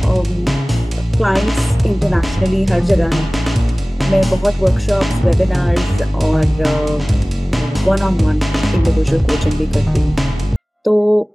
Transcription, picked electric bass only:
X:1
M:4/4
L:1/16
Q:"Swing 16ths" 1/4=136
K:Bbm
V:1 name="Picked electric bass" clef=bass
B,, z3 D,2 B,, z3 B,, z3 B,, B,, | B,, z E, z2 A,, z2 B,, F,3 E, z3 | B,, z3 D,2 B,, z3 B,, z3 B,, B,, | A,, z D, z2 G,, z2 A,, E,3 D, z3 |
A,, z3 _C,2 A,, z3 A,, z3 A,, A,, | A,, z D, z2 G,, z2 A,, E,3 D, z3 |]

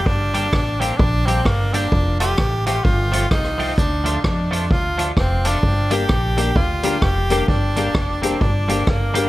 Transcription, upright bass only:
X:1
M:4/4
L:1/8
Q:"Swing" 1/4=129
K:Gm
V:1 name="Upright bass" clef=bass
G,,,2 A,,,2 B,,,2 G,,,2 | F,,,2 A,,,2 G,,,2 C,,2 | D,,2 F,,2 D,,2 F,,,2 | G,,,2 B,,,2 D,,2 F,,,2 |
G,,,2 F,,,2 G,,,2 G,,,2 |]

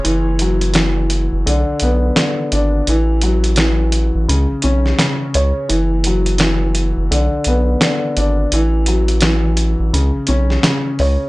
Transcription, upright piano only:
X:1
M:4/4
L:1/8
Q:"Swing 16ths" 1/4=85
K:Bdor
V:1 name="Upright piano" clef=bass
E, F, E,2 D, B, D, D | E, F, E,2 C, C C, c | E, F, E,2 D, B, D, D | E, F, E,2 C, C C, c |]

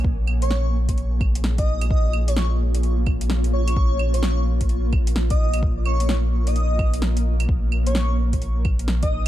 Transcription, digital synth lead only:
X:1
M:4/4
L:1/16
Q:"Swing 16ths" 1/4=129
K:Bbm
V:1 name="Digital synth lead"
z3 d2 z8 e2 z | e2 z d d z8 z d2- | d3 d2 z8 e2 z | z2 d2 z3 e4 z4 z |
z3 d2 z8 e2 z |]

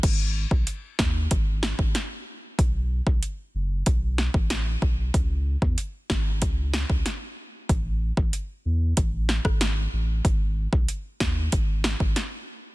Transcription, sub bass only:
X:1
M:4/4
L:1/16
Q:1/4=94
K:Alyd
V:1 name="Sub bass" clef=bass
G,,,3 B,,, z2 D,,2 G,,,3 G,,, z4 | B,,,3 B,,, z2 F,,,2 B,,,3 A,,,3 B,,,2 | C,,3 E,, z2 G,,,2 C,,3 C,, z4 | A,,,3 A,,, z2 E,,2 A,,,3 G,,,3 A,,,2 |
G,,,3 B,,, z2 D,,2 G,,,3 G,,, z4 |]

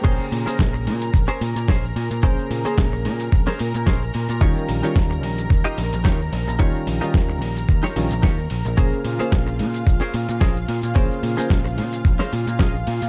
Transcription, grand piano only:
X:1
M:4/4
L:1/16
Q:"Swing 16ths" 1/4=110
K:Bbdor
V:1 name="Grand piano"
[D,B,Ac]3 [D,B,Ac]12- [D,B,Ac] | [D,B,Ac]3 [D,B,A]12- [D,B,A] | [E,G,DF]3 [E,G,DF]12- [E,G,DF] | [E,G,DF]3 [E,G,DF]6- [E,G,DF] [E,G,DF] z4 z |
[D,B,Ac]3 [D,B,Ac]12- [D,B,Ac] | [D,B,Ac]3 [D,B,Ac]12- [D,B,Ac] |]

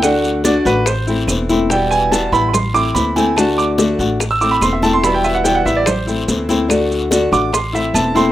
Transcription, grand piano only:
X:1
M:4/4
L:1/16
Q:1/4=144
K:Ador
V:1 name="Grand piano"
f4 d2 B2 c4 z4 | g2 ^g2 a2 b2 [bc']2 d'2 b2 g2 | a2 d'2 z4 z e' d' b c' e a c' | b g e f g f e d c8 |
z6 d'2 c'2 e2 a2 c'2 |]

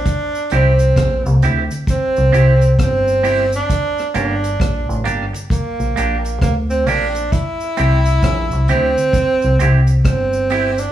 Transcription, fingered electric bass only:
X:1
M:4/4
L:1/16
Q:"Swing 16ths" 1/4=66
K:Cmix
V:1 name="Fingered electric bass" clef=bass
z2 C,,2 B,,, C,, D,, z2 C,, C,,2 G,,,4 | z2 G,,,2 B,,, A,,, G,,, z2 B,,, B,,,2 D,,2 B,,,2 | z2 C,,2 B,,, C,, D,, z2 C,, C,,2 G,,,4 |]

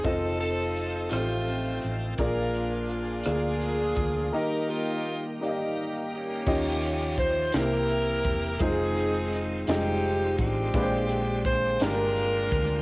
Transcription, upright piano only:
X:1
M:6/8
L:1/8
Q:3/8=56
K:Fm
V:1 name="Upright piano"
[CF=Ae]3 [CFGAc]3 | [B,,B,FA=d]3 [B,FAd]3 | [E,B,EGe]3 [B,EG=de]3 | [E,DFGe]3 [C,B,=EGc]3 |
[A,EFc]3 [G,A,EFe]3 | [B,,A,=DG_c=c]3 [A,DGB]3 |]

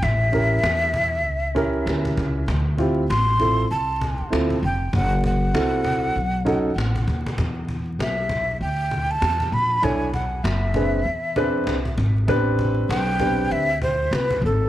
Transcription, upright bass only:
X:1
M:4/4
L:1/16
Q:"Swing 16ths" 1/4=98
K:Am
V:1 name="Upright bass" clef=bass
A,,,4 E,,4 ^C,,4 D,,2 C,,2 | D,,4 A,,,4 C,,3 z D,,2 F,,,2 | ^F,,,4 C,,4 B,,,4 A,,,2 ^D,,2 | E,,4 B,,,4 D,,4 E,,2 _B,,,2 |
B,,,4 ^F,,,4 E,,4 C,,2 ^G,,,2 | A,,,4 B,,,4 D,,4 C,,2 ^G,,,2 |]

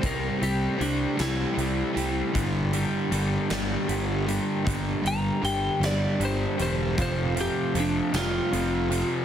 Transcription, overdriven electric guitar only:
X:1
M:6/8
L:1/8
Q:3/8=52
K:Gdor
V:1 name="Overdriven electric guitar" clef=bass
[C,G,C] [C,G,C] [C,G,C] [C,G,C] [C,G,C] [C,G,C] | [G,,D,G,] [G,,D,G,] [G,,D,G,] [G,,D,G,] [G,,D,G,] [G,,D,G,] | [G,,D,G,] [G,,D,G,] [G,,D,G,] [G,,D,G,] [G,,D,G,] [G,,D,G,] | [F,,C,F,] [F,,C,F,] [F,,C,F,] [F,,C,F,] [F,,C,F,] [F,,C,F,] |]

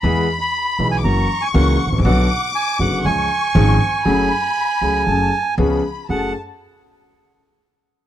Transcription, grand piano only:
X:1
M:4/4
L:1/16
Q:1/4=119
K:F#m
V:1 name="Grand piano" clef=bass
[E,,E,G,B,G]2 z4 [B,,,B,,E,G,B,G]2 [F,,E,F,^A,CF]2 z2 [C,,C,E,A,CF]2 z/2 G,,,/2 =A,,,/2 ^A,,,/2 | [B,,,B,,D,F,B,F]2 z4 [F,,,F,,D,F,B,F]2 [C,,C,^E,G,CG]2 z2 [G,,,G,,E,G,CG]2 z2 | [F,,F,A,CG]2 z4 [C,,C,F,A,CG]2 [F,,F,A,CG]2 z2 [C,,C,^E,B,CG]2 z2 | [F,,A,FG]2 z12 z2 |]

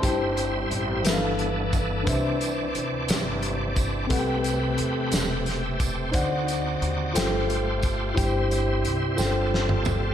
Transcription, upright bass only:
X:1
M:6/8
L:1/8
Q:3/8=59
K:C
V:1 name="Upright bass" clef=bass
G,,,2 A,,, G,,,3 | C,,2 D,, G,,,3 | C,,2 E,, E,,,3 | D,,2 _E,, G,,,3 |
G,,,2 C,, G,,,3 |]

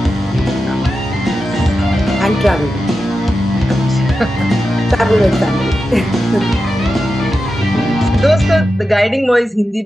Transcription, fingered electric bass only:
X:1
M:4/4
L:1/8
Q:"Swing" 1/4=148
K:Gm
V:1 name="Fingered electric bass" clef=bass
G,,, C,,3 ^C,, G,,, B,,,2 | G,,, C,,3 ^C,, G,,, B,,,2 | G,,, C,,3 ^C,, G,,, B,,,2 | G,,, C,,3 ^C,, G,,, B,,,2 |
G,,, C,,3 ^C,, G,,, B,,,2 | G,,, G,,, z6 |]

